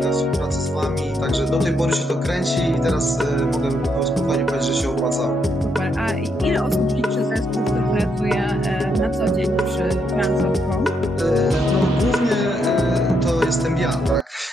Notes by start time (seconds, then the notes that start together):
Already playing: C#2 C#3 A#3 C#4 F#4 A#4 C#5 D#5
0.02 shaker
0.33 F#2, kick, high bongo, shaker
0.51 kick, shaker
0.66 shaker
0.82 kick, high bongo, shaker
0.97 G#1, shaker
1.15 shaker
1.26 C#2 C#3 B3, kick, shaker
1.30 B3 E4 D#5
1.46 shaker
1.60 high bongo, low conga, shaker
1.78 shaker
1.93 cross-stick, shaker
2.10 high bongo
2.25 kick, shaker
2.38 C#3 B3, shaker
2.44 E4 E5
2.57 B1, shaker
2.74 high bongo
2.89 kick, low conga, shaker
3.06 shaker
3.20 cross-stick, high bongo, shaker
3.38 shaker
3.53 shaker
3.70 shaker
3.80 C#3 B3
3.84 C#4 E4 C#5, kick, high bongo, shaker
4.02 shaker
4.16 low conga, shaker
4.34 high bongo, shaker
4.48 cross-stick, shaker
4.80 kick, shaker
4.94 C#3 B3, high bongo
4.98 E4 D#5, shaker
5.12 shaker
5.44 F#2, kick, high bongo, shaker
5.61 kick, shaker
5.76 cross-stick, shaker
5.93 kick, shaker
6.08 high bongo, shaker
6.25 shaker
6.36 C#3 G#3 D#4, kick, shaker
6.40 C#2 F#4 D#5
6.56 high bongo, shaker
6.72 low conga, shaker
6.89 shaker
7.04 cross-stick, shaker
7.21 high bongo
7.36 kick, shaker
7.49 C#3 G#3, shaker
7.54 F#4 F#5
7.66 B1, high bongo, shaker
7.99 kick, low conga, shaker
8.17 shaker
8.31 cross-stick, high bongo, shaker
8.49 shaker
8.64 shaker
8.80 high bongo, shaker
8.91 C#2 C#3 A#3 C#4 A#4, kick
8.96 F#4 C#5, shaker
9.13 shaker
9.27 low conga, shaker
9.44 high bongo, shaker
9.59 cross-stick, shaker
9.76 shaker
9.90 kick, high bongo, shaker
10.05 C#3 A#3, shaker
10.10 F#4 D#5
10.23 shaker
10.40 low conga, shaker
10.54 F#2, kick, high bongo, shaker
10.72 kick, shaker
10.86 cross-stick, shaker
11.03 kick, high bongo, shaker
11.17 G#1 C#3 A#3 F#4, shaker
11.21 C#5
11.36 shaker
11.46 C#3 B3 E4, downlifter
11.50 C#2 E4 D#5, kick, shaker
11.68 shaker
11.82 high bongo, low conga
11.99 kick, shaker
12.14 cross-stick, shaker
12.31 high bongo, shaker
12.59 C#3 B3
12.64 E4 E5, shaker
12.78 B1, low conga, shaker
12.96 high bongo, shaker
13.10 low conga
13.27 kick, shaker
13.42 cross-stick, high bongo, shaker
13.60 shaker
13.92 shaker
14.01 C#3 B3
14.06 E4 C#5, kick, high bongo, shaker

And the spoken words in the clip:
na współpracę z Wami. Także do tej pory się to kręci i teraz e, mogę spokojnie powiedzieć, że się opłacało. Super. A ile osób liczy zespół, który pracuje e, na co dzień przy Francow.com? No głównie to jestem ja, tak?